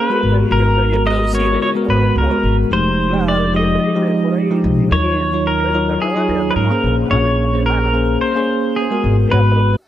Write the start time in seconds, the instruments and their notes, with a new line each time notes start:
Already playing: pedal steel guitar B4
0.10 tine electric piano G#3 B3 F#4 A#4
0.23 upright bass G#1
0.50 upright bass G#1, tine electric piano G#3 B3 F#4 A#4, pedal steel guitar A#4
0.92 tine electric piano G#3 B3 F#4 A#4
1.07 pedal steel guitar D#5
1.33 tine electric piano G#3 B3 F#4 A#4, pedal steel guitar C#5
1.62 pedal steel guitar C#5
1.75 tine electric piano G#3 B3 F#4 A#4
1.88 upright bass G#1, pedal steel guitar B4
2.16 upright bass C#2, pedal steel guitar A#4
2.30 tine electric piano G#3 B3 F#4 A#4
2.43 upright bass G#1
2.70 upright bass F1, tine electric piano F3 G#3 D#4 G4, pedal steel guitar C5
3.12 tine electric piano F3 G#3 D#4 G4
3.28 pedal steel guitar D5
3.53 tine electric piano F3 G#3 D#4 G4, pedal steel guitar D#5
3.95 tine electric piano F3 G#3 D#4 G4
4.50 tine electric piano F3 G#3 D#4 G4
4.64 upright bass C2
4.78 upright bass A#1
4.91 upright bass D#2, tine electric piano F#3 D#4 F4 C#5, pedal steel guitar C#5
5.33 tine electric piano F#3 D#4 F4 C#5
5.47 pedal steel guitar A#4
5.73 tine electric piano F#3 D#4 F4 C#5
6.02 pedal steel guitar G#4
6.15 tine electric piano F#3 D#4 F4 C#5
6.29 upright bass D#2
6.51 pedal steel guitar B4
6.56 upright bass G#2, pedal steel guitar A#4
6.71 tine electric piano A#3 C#4 G#4 C5
6.84 upright bass A#1
7.11 upright bass A#1, tine electric piano A#3 C#4 G#4 C#5, pedal steel guitar C#5
7.53 tine electric piano A#3 C#4 G#4 C5
7.66 pedal steel guitar A#4
7.93 tine electric piano A#3 C#4 G#4 C5
8.21 pedal steel guitar C5
8.35 tine electric piano A#3 C#4 G#4 C5
8.76 pedal steel guitar G#4
8.91 tine electric piano G#3 B3 F#4 A#4
9.04 upright bass G#1
9.31 upright bass G#1, tine electric piano G#3 B3 F#4 B4, pedal steel guitar B4
9.73 tine electric piano G#3 B3